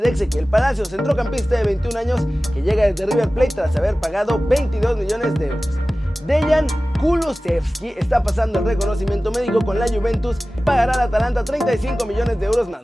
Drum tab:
HH |--x---x---x---x-|--x---xx--x---x-|--x---x---x---x-|--x---xx--x---x-|
BD |o---o---o---o---|o---o---o---o---|o---o---o---o---|o---o---o---o---|

HH |--x---x---x---x-|--x---xx--x---x-|
BD |o---o---o---o---|o---o---o---o---|